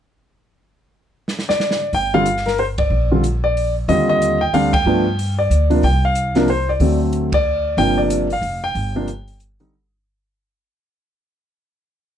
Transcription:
1.28 snare
1.39 snare
1.49 grand piano D5, snare
1.60 snare
1.71 snare
1.93 upright bass G1, grand piano G5, kick, open hi-hat
2.14 grand piano D3 G3 C4 F4 F5
2.26 closed hi-hat
2.37 snare
2.46 grand piano A#4, snare, open hi-hat
2.58 grand piano C5, open hi-hat
2.78 grand piano D5, kick, ride
2.90 upright bass A#1
3.11 grand piano D3 G3 C4 F4
3.24 closed hi-hat
3.44 grand piano D5
3.57 open hi-hat
3.88 upright bass D#2, grand piano D3 G3 C4 F4 D#5, kick, open hi-hat
4.09 grand piano D#5
4.22 closed hi-hat
4.41 grand piano G5
4.53 upright bass D2, grand piano D3 G3 C4 D4 F5, open hi-hat
4.73 grand piano G5, kick, ride
4.85 upright bass G2, grand piano F3 A3 B3 D4
5.19 open hi-hat
5.39 grand piano D5
5.50 upright bass D2, closed hi-hat
5.70 grand piano C3 F3 A#3 D4, open hi-hat
5.83 upright bass C2, grand piano G5, kick, open hi-hat
6.05 grand piano F5
6.15 closed hi-hat
6.35 grand piano C3 F3 A#3 D4 A#4, snare, open hi-hat
6.48 grand piano C5, open hi-hat
6.69 grand piano D5
6.80 upright bass D2, grand piano D3 F#3 A3 C4, kick, open hi-hat
7.13 closed hi-hat
7.32 grand piano D5, kick, ride
7.77 upright bass G1, grand piano C3 F3 A#3 D4 G5, kick, open hi-hat
7.98 grand piano D5
8.10 closed hi-hat
8.30 grand piano F5, open hi-hat
8.41 upright bass F1, open hi-hat
8.64 grand piano G5
8.75 upright bass G1, kick, open hi-hat
8.96 grand piano C3 F3 A#3 D4
9.08 closed hi-hat
9.28 open hi-hat
9.40 closed hi-hat
9.60 grand piano D3 G3 C4 D#4, open hi-hat

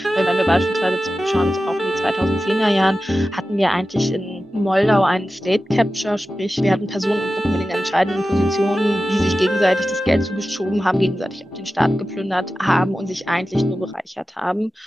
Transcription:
0.05 alto saxophone A4
0.47 fm electric piano F2 A3 C4 D4 G4
0.74 alto saxophone A4
1.18 alto saxophone G4
1.34 fm electric piano F2 A3 C4 D4 G4
1.79 alto saxophone A4
2.04 fm electric piano D4 G4
2.21 fm electric piano F2 A3 C4 D4 G4
2.50 alto saxophone A4
3.08 fm electric piano F2 A3 C4 D4 G4
3.96 fm electric piano C3 A3 D4 E4 G4
4.83 fm electric piano C3 A3 D4 E4 G4
5.53 fm electric piano E4 G4
5.70 fm electric piano C3 A3 D4 E4 G4
6.57 fm electric piano C3 A3 D4 E4 G4
7.03 alto saxophone A4
7.44 fm electric piano F2 A3 C4 D4 G4
7.73 alto saxophone A4
8.08 alto saxophone F#4
8.16 alto saxophone G4
8.32 fm electric piano F2 A3 C4 D4 G4
8.77 alto saxophone A4
9.02 fm electric piano D4 G4
9.19 fm electric piano F2 A3 C4 D4 G4
9.47 alto saxophone C5
10.06 fm electric piano F2 A3 C4 D4 G4
10.93 fm electric piano C3 A3 D4 E4 G4
11.80 fm electric piano C3 A3 D4 E4 G4
12.50 fm electric piano E4 G4
12.67 fm electric piano C3 A3 D4 E4 G4
13.55 fm electric piano C3 A3 D4 E4 G4

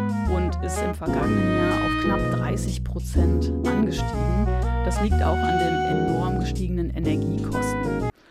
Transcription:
Already playing: upright bass G#2, tenor saxophone B3, trumpet B4
0.09 tenor saxophone A#3, trumpet A#4, open hi-hat
0.25 upright bass D#2, tenor saxophone G#3, trumpet G#4, open hi-hat
0.50 tenor saxophone F3, trumpet F4
0.59 tenor saxophone F#3, trumpet F#4
0.74 tenor saxophone G#3, trumpet G#4, closed hi-hat
1.06 upright bass A1, grand piano C#3 F#3 B3 F4 G#4, tenor saxophone A#3, trumpet A#4, open hi-hat
1.22 upright bass G#1, tenor saxophone D#4, trumpet D#5, open hi-hat
1.71 closed hi-hat
1.86 upright bass A#1
2.04 upright bass G1, grand piano A#2 F3 D#4 G#4 B4
2.19 upright bass B1, open hi-hat
2.68 closed hi-hat
2.99 open hi-hat
3.15 upright bass D#2, grand piano C#3 F#3 B3 F4 G#4, open hi-hat
3.63 grand piano C#3 F#3 B3 F4 G#4, tenor saxophone B3, trumpet B4, closed hi-hat
3.96 upright bass A#1, tenor saxophone A#3, trumpet A#4, open hi-hat
4.13 upright bass B1, tenor saxophone G#3, trumpet G#4, open hi-hat
4.45 tenor saxophone F#3, trumpet F#4
4.62 tenor saxophone A#3, trumpet A#4, closed hi-hat
4.94 tenor saxophone G#3, trumpet G#4, open hi-hat
5.10 upright bass D#2, tenor saxophone F#4, trumpet F#5, open hi-hat
5.43 snare
5.59 closed hi-hat
5.90 grand piano D#3 G#3 C#4 F#4 A#4
6.07 upright bass B1, open hi-hat
6.40 snare
6.55 closed hi-hat
7.03 upright bass G#1, grand piano D#3 G#3 C#4 F#4 A#4, open hi-hat
7.36 snare
7.52 tenor saxophone B3, trumpet B4, closed hi-hat
7.83 grand piano D#3 G#3 C#4 F#4 A#4, tenor saxophone A#3, trumpet A#4, open hi-hat
8.00 upright bass A#1, tenor saxophone G#3, trumpet G#4, open hi-hat

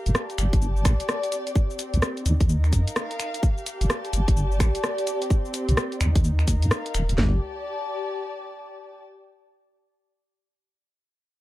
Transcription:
Already playing: string section G4 A#4 F5
0.06 wobble bass G1, closed hi-hat, cabasa
0.14 string section A5, cross-stick, cabasa
0.19 string section D5
0.30 closed hi-hat, cabasa
0.38 wobble bass G1, finger snap, closed hi-hat, cabasa
0.53 wobble bass G1, kick, closed hi-hat, cabasa
0.62 cabasa
0.77 cabasa
0.85 wobble bass A#1, finger snap, kick, cross-stick, closed hi-hat, cabasa
1.00 closed hi-hat, cabasa
1.09 cross-stick, cabasa
1.23 closed hi-hat, cabasa
1.32 string section C4, closed hi-hat, cabasa
1.47 closed hi-hat, cabasa
1.55 kick, cabasa
1.70 cabasa
1.79 closed hi-hat, cabasa
1.94 wobble bass C2, closed hi-hat, cabasa
2.02 cross-stick, cabasa
2.17 closed hi-hat, cabasa
2.26 wobble bass D#2, string section D#4, closed hi-hat, cabasa
2.40 wobble bass D#2, string section A#4, kick, closed hi-hat, cabasa
2.49 cabasa
2.64 finger snap, cabasa
2.73 wobble bass F#2, kick, closed hi-hat, cabasa
2.80 string section F5
2.88 closed hi-hat, cabasa
2.96 cross-stick, cabasa
3.11 closed hi-hat, cabasa
3.20 finger snap, closed hi-hat, cabasa
3.34 closed hi-hat, cabasa
3.43 string section G4, kick, cabasa
3.58 cabasa
3.66 closed hi-hat, cabasa
3.80 wobble bass G1, string section A5, closed hi-hat, cabasa
3.84 string section D5
3.90 cross-stick, cabasa
4.05 closed hi-hat, cabasa
4.13 wobble bass G1, closed hi-hat, cabasa
4.28 wobble bass G1, kick, closed hi-hat, cabasa
4.37 cabasa
4.52 cabasa
4.60 wobble bass A#1, finger snap, kick, cross-stick, closed hi-hat, cabasa
4.75 closed hi-hat, cabasa
4.84 cross-stick, cabasa
4.98 closed hi-hat, cabasa
5.07 string section C4, closed hi-hat, cabasa
5.22 closed hi-hat, cabasa
5.30 kick, cabasa
5.45 cabasa
5.54 closed hi-hat, cabasa
5.68 wobble bass C2, closed hi-hat, cabasa
5.77 cross-stick, cabasa
5.92 closed hi-hat, cabasa
6.01 wobble bass D#2, string section D#4, finger snap, closed hi-hat, cabasa
6.15 wobble bass D#2, kick, closed hi-hat, cabasa
6.24 cabasa
6.34 string section A#4
6.39 finger snap, cabasa
6.48 kick, closed hi-hat, cabasa
6.56 string section F5
6.62 wobble bass F#2, closed hi-hat, cabasa
6.71 cross-stick, cabasa
6.86 closed hi-hat, cabasa
6.95 wobble bass D#1, finger snap, closed hi-hat, cabasa
7.09 wobble bass D#1, closed hi-hat, cabasa
7.18 wobble bass G1, string section G4, snare, floor tom
7.27 string section D5
7.35 string section A5

